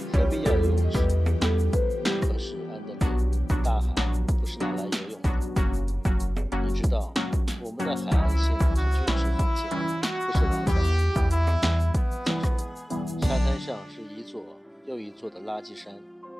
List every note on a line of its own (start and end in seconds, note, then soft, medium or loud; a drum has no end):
0.00 2.97 E3 medium
0.00 2.97 G3 medium
0.00 0.43 C#4 medium
0.00 0.43 G4 medium
0.14 0.28 C#2 loud
0.14 0.43 G3 medium
0.14 0.43 C#4 medium
0.14 0.43 E4 medium
0.14 0.44 G4 medium
0.14 0.27 C#5 medium
0.14 kick loud
0.14 closed hi-hat medium
0.14 shaker soft
0.31 shaker medium
0.45 0.88 E2 loud
0.45 0.61 G3 medium
0.45 0.61 B3 medium
0.45 2.99 B3 medium
0.45 0.61 E4 medium
0.45 0.61 G4 loud
0.45 2.99 G4 medium
0.45 0.71 A4 loud
0.45 kick loud
0.45 closed hi-hat medium
0.45 shaker medium
0.63 shaker medium
0.78 closed hi-hat medium
0.78 shaker soft
0.94 1.35 E2 loud
0.94 1.08 G3 medium
0.94 1.08 B3 medium
0.94 1.08 E4 medium
0.94 1.09 G4 medium
0.94 1.06 B4 medium
0.94 kick loud
0.94 shaker medium
1.10 closed hi-hat medium
1.10 shaker medium
1.26 high timbale medium
1.26 shaker soft
1.41 1.69 E2 loud
1.41 1.57 G3 medium
1.41 1.57 B3 medium
1.41 1.57 E4 medium
1.41 1.57 G4 medium
1.41 1.55 A4 medium
1.41 snare loud
1.41 closed hi-hat medium
1.41 high timbale medium
1.41 shaker medium
1.59 shaker medium
1.73 1.87 B4 medium
1.73 kick loud
1.73 closed hi-hat medium
1.73 shaker medium
1.90 shaker medium
2.05 2.21 G3 medium
2.05 2.21 B3 medium
2.05 2.21 E4 medium
2.05 2.18 G4 medium
2.05 2.21 G4 medium
2.05 snare loud
2.05 closed hi-hat medium
2.22 kick loud
2.22 cross-stick medium
2.22 shaker medium
3.01 3.43 B1 loud
3.01 3.17 F#3 medium
3.01 3.17 B3 medium
3.01 3.17 D4 medium
3.01 3.17 F#4 loud
3.01 kick loud
3.01 closed hi-hat medium
3.01 shaker medium
3.19 shaker medium
3.33 closed hi-hat medium
3.33 shaker soft
3.49 3.90 B1 loud
3.49 3.64 F#3 medium
3.49 3.64 B3 medium
3.49 3.64 D4 medium
3.49 3.64 F#4 medium
3.49 kick loud
3.49 shaker medium
3.65 closed hi-hat medium
3.65 shaker medium
3.81 shaker soft
3.97 4.24 A#1 loud
3.97 4.12 F#3 medium
3.97 4.12 B3 medium
3.97 4.12 D4 medium
3.97 4.13 F#4 medium
3.97 snare loud
3.97 closed hi-hat medium
4.14 shaker medium
4.29 kick loud
4.29 closed hi-hat medium
4.29 shaker medium
4.45 shaker medium
4.60 4.76 F#3 medium
4.60 4.76 B3 medium
4.60 4.76 D4 medium
4.60 4.76 F#4 medium
4.60 closed hi-hat medium
4.78 shaker medium
4.92 snare loud
4.92 closed hi-hat medium
4.92 shaker medium
5.10 shaker medium
5.24 5.39 B1 medium
5.24 5.54 F#3 medium
5.24 5.54 B3 medium
5.24 5.54 D4 medium
5.24 5.54 F#4 medium
5.24 kick loud
5.24 closed hi-hat medium
5.24 shaker soft
5.41 shaker medium
5.56 5.99 F#1 loud
5.56 5.72 F#3 medium
5.56 5.72 A#3 medium
5.56 5.72 C#4 medium
5.56 5.72 F#4 loud
5.56 kick loud
5.56 closed hi-hat medium
5.56 shaker medium
5.74 shaker medium
5.88 closed hi-hat soft
5.88 shaker soft
6.05 6.46 F#1 loud
6.05 6.19 F#3 medium
6.05 6.19 A#3 medium
6.05 6.19 C#4 medium
6.05 6.19 F#4 medium
6.05 kick loud
6.05 shaker medium
6.20 closed hi-hat medium
6.20 shaker medium
6.37 high timbale medium
6.37 shaker soft
6.52 6.80 F#1 medium
6.52 6.68 F#3 medium
6.52 6.68 A#3 medium
6.52 6.68 C#4 medium
6.52 6.68 F#4 medium
6.52 closed hi-hat medium
6.69 shaker medium
6.84 kick loud
6.84 closed hi-hat medium
6.84 shaker medium
7.01 shaker medium
7.16 7.31 F#3 medium
7.16 7.31 A#3 medium
7.16 7.32 C#4 medium
7.16 7.32 F#4 medium
7.16 snare loud
7.16 closed hi-hat medium
7.33 kick medium
7.33 shaker medium
7.48 snare medium
7.48 closed hi-hat medium
7.48 shaker medium
7.65 shaker soft
7.79 8.09 F#3 medium
7.79 8.09 A#3 medium
7.79 8.09 C#4 medium
7.79 8.09 F#4 medium
7.79 closed hi-hat medium
7.79 shaker soft
7.97 shaker medium
8.12 8.54 C#2 loud
8.12 8.27 E3 medium
8.12 8.27 G3 medium
8.12 8.27 C#4 medium
8.12 8.72 E4 loud
8.12 8.27 E4 loud
8.12 kick loud
8.12 closed hi-hat medium
8.12 shaker medium
8.29 shaker medium
8.43 closed hi-hat soft
8.43 shaker soft
8.60 9.01 C#2 medium
8.60 8.74 E3 medium
8.60 8.74 G3 medium
8.60 8.74 C#4 medium
8.60 8.74 E4 medium
8.60 kick loud
8.60 shaker medium
8.75 9.07 F#4 loud
8.75 closed hi-hat medium
8.75 shaker medium
8.92 shaker soft
9.07 9.35 B1 loud
9.07 9.23 E3 medium
9.07 9.23 G3 medium
9.07 9.23 C#4 medium
9.07 10.03 E4 loud
9.07 9.23 E4 medium
9.07 snare loud
9.07 closed hi-hat medium
9.24 shaker medium
9.39 kick loud
9.39 closed hi-hat medium
9.39 shaker medium
9.56 shaker medium
9.71 9.87 E3 medium
9.71 9.87 G3 medium
9.71 9.87 C#4 medium
9.71 9.87 E4 medium
9.71 closed hi-hat medium
9.88 shaker medium
10.03 10.67 F#4 loud
10.03 snare loud
10.03 closed hi-hat medium
10.03 shaker medium
10.21 shaker soft
10.35 10.50 C#2 medium
10.35 10.65 E3 medium
10.35 10.65 G3 medium
10.35 10.65 C#4 medium
10.35 10.65 E4 medium
10.35 kick loud
10.35 closed hi-hat medium
10.35 shaker medium
10.52 shaker medium
10.67 11.09 E2 loud
10.67 10.82 E3 medium
10.67 10.82 G3 medium
10.67 10.83 B3 medium
10.67 10.83 E4 loud
10.67 11.27 G4 loud
10.67 kick loud
10.67 closed hi-hat medium
10.67 shaker medium
10.84 shaker medium
10.99 closed hi-hat medium
10.99 shaker soft
11.15 11.56 E2 loud
11.15 11.29 E3 medium
11.15 11.30 G3 medium
11.15 11.30 B3 medium
11.15 11.30 E4 medium
11.15 kick loud
11.15 shaker medium
11.31 11.95 E4 loud
11.31 closed hi-hat medium
11.31 shaker medium
11.47 high timbale medium
11.47 shaker medium
11.62 11.90 E2 loud
11.62 11.78 E3 medium
11.62 11.78 G3 medium
11.62 11.78 B3 medium
11.62 11.78 E4 medium
11.62 snare loud
11.62 closed hi-hat medium
11.62 high timbale medium
11.80 shaker medium
11.94 12.87 B3 medium
11.94 kick loud
11.94 closed hi-hat medium
11.94 shaker medium
12.12 shaker medium
12.26 12.42 E3 medium
12.26 12.42 G3 medium
12.26 12.42 B3 medium
12.26 12.42 E4 medium
12.26 snare loud
12.26 closed hi-hat medium
12.44 kick medium
12.44 cross-stick medium
12.44 shaker medium
12.59 closed hi-hat medium
12.59 shaker medium
12.76 shaker medium
12.90 13.20 E3 medium
12.90 13.20 G3 medium
12.90 13.20 B3 medium
12.90 13.20 E4 medium
12.90 closed hi-hat medium
12.90 shaker medium
13.07 shaker medium
13.22 13.52 B1 loud
13.22 13.46 D3 medium
13.22 13.47 F#3 medium
13.22 13.47 B3 medium
13.22 13.52 D4 medium
13.22 13.47 D4 loud
13.22 kick loud
13.22 crash medium
13.22 shaker medium